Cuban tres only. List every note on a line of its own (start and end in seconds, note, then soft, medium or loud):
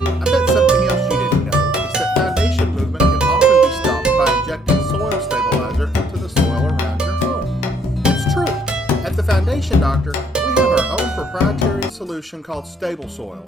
0.26 0.47 B4 medium
0.47 0.68 C5 medium
0.69 1.08 D5 loud
1.10 1.31 B4 medium
1.52 1.73 D5 medium
1.74 1.94 E5 medium
1.95 2.34 F#5 loud
2.37 2.49 E5 medium
3.00 3.20 D5 medium
3.21 3.41 B4 medium
3.41 3.62 C5 loud
3.63 3.83 E4 medium
3.84 4.05 A4 medium
4.05 4.26 C5 medium
4.26 4.39 B4 medium
4.68 5.27 D5 medium
5.31 5.70 B4 medium
6.37 6.96 G5 medium
7.00 7.39 D5 medium
8.05 8.64 G5 medium
8.68 9.07 E5 medium
10.35 10.56 D5 medium
10.57 10.77 C5 medium
10.77 10.98 E5 medium
10.98 11.37 F#5 medium